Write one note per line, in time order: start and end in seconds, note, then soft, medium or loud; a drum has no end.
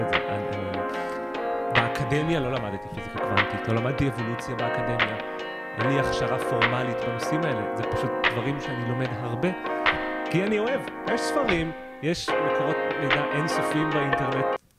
0.00 0.56 A#1 loud
0.00 2.56 A#2 medium
0.00 0.72 C#3 loud
0.00 0.74 F3 medium
0.00 0.53 G#3 medium
0.00 0.76 G#3 medium
0.00 0.77 C4 loud
0.13 1.34 C#4 medium
0.13 clap loud
0.13 closed hi-hat medium
0.53 0.73 F3 medium
0.53 2.97 G#3 medium
0.53 closed hi-hat medium
0.72 1.33 A#1 medium
0.72 1.26 C#3 medium
0.72 1.27 F3 medium
0.72 1.28 G#3 medium
0.72 kick medium
0.77 1.28 C4 medium
0.94 1.74 F3 medium
0.94 closed hi-hat medium
1.33 2.53 A#1 loud
1.33 2.56 C#3 medium
1.33 2.56 F3 medium
1.33 2.57 G#3 medium
1.33 2.15 C#4 medium
1.33 kick medium
1.33 closed hi-hat medium
1.38 2.58 A#3 medium
1.76 2.65 F3 medium
1.76 clap loud
1.76 closed hi-hat medium
2.15 2.65 C#4 medium
2.15 closed hi-hat medium
2.56 3.15 G#1 loud
2.56 5.80 G#2 medium
2.56 kick loud
2.56 closed hi-hat medium
2.97 3.77 A#3 medium
3.16 3.57 G#1 loud
3.16 4.40 D#3 medium
3.16 4.41 F#3 medium
3.16 4.41 A#3 medium
3.16 kick medium
3.21 4.42 C4 medium
3.38 4.59 C4 medium
3.38 clap loud
3.38 closed hi-hat medium
3.77 6.20 A#3 medium
3.77 closed hi-hat medium
3.98 4.37 G#1 medium
3.98 kick medium
4.18 4.99 F#3 medium
4.18 closed hi-hat medium
4.39 5.17 G#1 loud
4.39 kick medium
4.58 5.64 D#3 medium
4.58 5.65 F#3 medium
4.58 5.66 A#3 medium
4.58 5.40 C4 medium
4.58 kick medium
4.58 closed hi-hat medium
4.62 5.67 D#4 medium
5.00 7.42 F#3 medium
5.00 clap loud
5.00 closed hi-hat medium
5.20 5.78 G#1 medium
5.20 kick medium
5.39 6.61 C4 medium
5.39 closed hi-hat medium
5.79 6.39 G#1 loud
5.79 9.04 G#2 medium
5.79 6.33 D#3 loud
5.79 6.34 F#3 loud
5.79 6.34 A#3 medium
5.79 kick loud
5.79 closed hi-hat medium
5.84 6.35 C4 loud
6.21 7.01 A#3 medium
6.40 6.81 G#1 loud
6.40 7.11 D#3 medium
6.40 7.12 F#3 medium
6.40 7.13 A#3 medium
6.40 kick medium
6.45 7.14 C4 medium
6.62 7.83 C4 medium
6.62 clap loud
6.62 closed hi-hat medium
7.01 9.45 A#3 medium
7.01 closed hi-hat medium
7.21 7.81 G#1 loud
7.21 7.75 D#3 medium
7.21 7.76 F#3 medium
7.21 7.76 A#3 medium
7.21 kick medium
7.26 7.77 C4 medium
7.43 8.23 F#3 medium
7.43 closed hi-hat medium
7.82 8.61 G#1 loud
7.82 9.24 D#3 medium
7.82 9.24 F#3 medium
7.82 9.25 A#3 medium
7.82 8.64 C4 medium
7.82 kick medium
7.82 closed hi-hat medium
7.87 7.92 B3 medium
7.93 9.29 C4 medium
8.24 10.66 F#3 medium
8.24 clap loud
8.24 closed hi-hat medium
8.64 9.86 C4 medium
8.64 closed hi-hat medium
9.05 9.64 G#1 loud
9.05 11.56 G#2 medium
9.05 kick loud
9.05 closed hi-hat medium
9.46 10.25 A#3 medium
9.64 10.44 G#1 loud
9.64 10.88 D#3 medium
9.64 10.89 F#3 medium
9.64 10.90 A#3 medium
9.64 kick medium
9.69 10.91 D#4 medium
9.86 11.08 C4 medium
9.86 clap loud
9.86 closed hi-hat medium
10.26 11.56 A#3 medium
10.26 closed hi-hat medium
10.47 10.86 G#1 medium
10.47 kick medium
10.67 11.57 F#3 medium
10.67 closed hi-hat medium
10.88 11.46 G#1 medium
10.88 kick medium
11.06 11.48 D#3 medium
11.06 11.48 F#3 medium
11.06 11.49 A#3 medium
11.06 12.07 C4 medium
11.06 kick medium
11.06 closed hi-hat medium
11.11 11.50 D#4 medium
11.48 kick loud
11.48 snare medium
12.28 12.88 C#2 loud
12.28 13.91 C#3 medium
12.28 13.34 D#3 loud
12.28 13.35 F3 loud
12.28 13.36 G#3 loud
12.28 14.56 C4 medium
12.28 14.56 D#5 medium
12.28 14.56 F5 medium
12.28 14.56 C#6 medium
12.28 kick loud
12.28 closed hi-hat medium
12.33 13.37 C4 loud
12.50 12.89 C4 medium
12.70 13.30 D#4 medium
12.90 13.68 C#2 loud
12.90 13.50 C4 medium
12.90 kick medium
13.11 14.56 F3 medium
13.11 clap loud
13.11 closed hi-hat medium
13.31 13.70 D#4 medium
13.50 14.21 D#3 medium
13.50 14.22 F3 medium
13.50 14.22 G#3 medium
13.50 14.11 C4 medium
13.50 closed hi-hat medium
13.54 14.23 D#4 medium
13.71 14.30 C#2 loud
13.71 14.31 D#4 medium
13.71 kick loud
13.91 14.56 C#3 medium
13.91 closed hi-hat medium
14.12 14.51 C4 medium
14.12 cross-stick medium
14.31 14.56 G1 loud
14.31 14.56 D#3 medium
14.31 14.56 F3 medium
14.31 14.56 G#3 medium
14.31 14.56 D#4 medium
14.31 kick medium
14.31 closed hi-hat medium
14.36 14.56 C4 medium
14.53 14.56 C4 medium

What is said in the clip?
את זה. אני, אני... באקדמיה לא למדתי פיזיקה קוונטית, לא למדתי אבולוציה באקדמיה. אין לי הכשרה פורמלית בנושאים האלה, זה פשוט דברים שאני לומד הרבה, כי אני אוהב. יש ספרים, יש מקורות מידע אינסופיים באינטרנט,